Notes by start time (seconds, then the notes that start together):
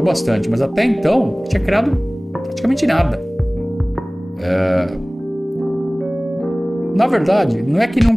Already playing: F3 A#3 C4 D#4 G4 A#4
0.32 A4
0.72 G4 G5
0.97 A#4 D5 D#5
1.13 A4 C5
1.38 G4 A#4
1.51 G2 F3 A#3 C4, kick, closed hi-hat
1.56 D4 A#4
1.93 A#4, kick, closed hi-hat
2.34 C5, cross-stick, closed hi-hat
2.60 closed hi-hat
2.74 D5, closed hi-hat
2.99 kick
3.14 A#4, closed hi-hat
3.39 kick
3.53 G2 F3 A#3 C4, closed hi-hat
3.58 D4 A#4
3.80 kick
3.95 cross-stick, closed hi-hat
4.37 closed hi-hat
4.75 E3 A#3 C4
4.79 D4 G4
5.19 G4
5.55 E3 A#3 C4
5.61 C#4 G4
6.01 C#5
6.37 F3 A#3 C4 A#4
6.42 D#4 G4
6.77 F3 A#3 C4
6.82 D#4 F4
7.99 G1 F3 A#3 C4, kick, closed hi-hat
8.04 D4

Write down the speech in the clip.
bastante. Mas até então, não tinha criado praticamente nada. É... Na verdade, não é que não